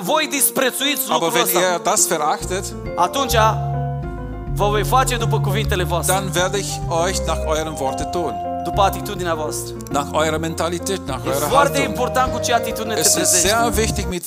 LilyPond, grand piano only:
\new Staff \with { instrumentName = "Grand piano" } { \time 4/4 \key f \mixolydian \tempo 4 = 204 <f f'>4 <bes bes'>4 <f' f''>8 <c' c''>4 <f' f''>8~ | <f' f''>8 <bes bes'>4 <a a'>4 <f f'>8 <bes bes'>4 | <f f'>4 <a a'>8 <f' f''>4 <bes bes'>4 <f' f''>8~ | <f' f''>8 <ces' ces''>4 <f' f''>8 <ces' ces''>8 <f' f''>4 <des' des''>8 |
<f f'>4 <bes bes'>8 <f' f''>4 <des' des''>4 <f' f''>8~ | <f' f''>8 <c' c''>4 <g' g''>8 <d' d''>8 <g' g''>4 <c' c''>8 | <g g'>4 <bes bes'>8 <g' g''>4 <c' c''>4 <f' f''>8~ | <f' f''>8 <c' c''>4 <f' f''>8 <c' c''>8 <f' f''>4 <bes bes'>8 |
<f f'>4 <a a'>8 <f' f''>4 <bes bes'>4 <f' f''>8~ | <f' f''>8 <c' c''>4 <f' f''>8 <bes bes'>8 <f' f''>4 <bes bes'>8 | \key ees \major <ees ees' ees''>8 <g g' g''>4 <ees ees' ees''>4 <bes bes' bes''>8 <ees' ees'' ees'''>8 <f f' f''>8~ | <f f' f''>8 <d' d'' d'''>4 <g g' g''>8 <d d' d''>8 <f f' f''>4 <bes bes' bes''>8 | }